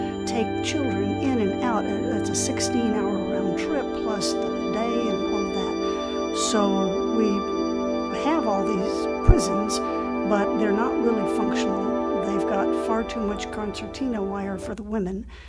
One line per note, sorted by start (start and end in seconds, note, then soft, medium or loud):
0.00 3.05 G2 medium
0.00 12.97 G3 medium
0.00 14.73 B3 medium
0.00 12.97 D4 medium
0.00 14.73 E4 medium
0.00 14.73 G4 medium
0.00 14.73 A4 medium
0.00 14.73 D5 medium
0.00 3.07 G5 medium
3.06 12.99 D6 medium
12.96 14.73 G2 medium
12.96 14.73 G3 medium
12.96 14.73 D4 medium
13.37 13.81 F#5 medium
13.80 14.66 E5 medium
14.62 14.73 D5 medium